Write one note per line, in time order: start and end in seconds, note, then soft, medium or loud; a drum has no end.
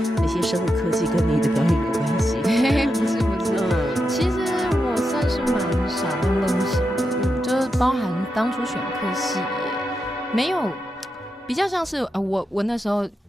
0.00 3.70 C#3 medium
0.00 0.43 A3 medium
0.00 3.70 A3 medium
0.00 7.74 E4 medium
0.00 0.70 F#4 medium
0.04 shaker soft
0.17 0.41 E4 medium
0.17 kick medium
0.17 shaker soft
0.23 4.40 C#5 medium
0.42 0.66 A3 medium
0.42 shaker medium
0.55 shaker soft
0.68 0.92 A4 medium
0.68 kick loud
0.68 shaker soft
0.93 1.07 A3 medium
0.93 shaker medium
1.06 shaker soft
1.18 1.42 A3 medium
1.18 kick medium
1.18 shaker soft
1.43 shaker medium
1.55 shaker soft
1.69 1.93 E4 medium
1.69 kick medium
1.69 shaker soft
1.94 2.18 A3 medium
1.94 shaker medium
2.07 shaker soft
2.19 2.43 A4 medium
2.19 kick medium
2.19 shaker soft
2.44 2.58 A3 medium
2.44 shaker medium
2.57 shaker soft
2.69 2.93 A3 medium
2.69 kick medium
2.69 shaker soft
2.94 shaker medium
3.07 shaker soft
3.20 3.44 E4 medium
3.20 kick medium
3.20 shaker soft
3.45 3.69 A3 medium
3.45 shaker medium
3.58 shaker soft
3.71 7.74 B2 medium
3.71 3.94 B4 medium
3.71 kick medium
3.71 shaker soft
3.94 7.75 G3 medium
3.94 4.10 B3 medium
3.94 shaker medium
4.09 shaker soft
4.21 4.45 B3 medium
4.21 kick medium
4.21 shaker soft
4.25 7.74 B4 medium
4.46 shaker medium
4.59 shaker soft
4.71 4.95 G4 medium
4.71 kick medium
4.71 shaker soft
4.97 5.20 B3 medium
4.97 shaker medium
5.09 shaker soft
5.22 5.46 B4 medium
5.22 kick medium
5.22 shaker soft
5.47 5.61 B3 medium
5.47 shaker medium
5.60 shaker soft
5.72 5.96 B3 medium
5.72 kick medium
5.72 shaker soft
5.97 shaker medium
6.10 shaker soft
6.22 6.46 G4 medium
6.22 kick medium
6.22 shaker soft
6.48 6.72 B3 medium
6.48 shaker medium
6.60 shaker soft
6.73 6.97 B4 medium
6.73 kick medium
6.73 shaker soft
6.98 7.12 B3 medium
6.98 shaker medium
7.11 shaker soft
7.23 7.47 B3 medium
7.23 kick medium
7.23 shaker soft
7.48 shaker medium
7.61 shaker soft
7.73 11.30 D3 medium
7.73 7.97 B3 medium
7.73 kick medium
7.73 open hi-hat medium
7.80 11.37 C#4 medium
7.89 11.46 F#4 medium
7.95 11.52 B4 medium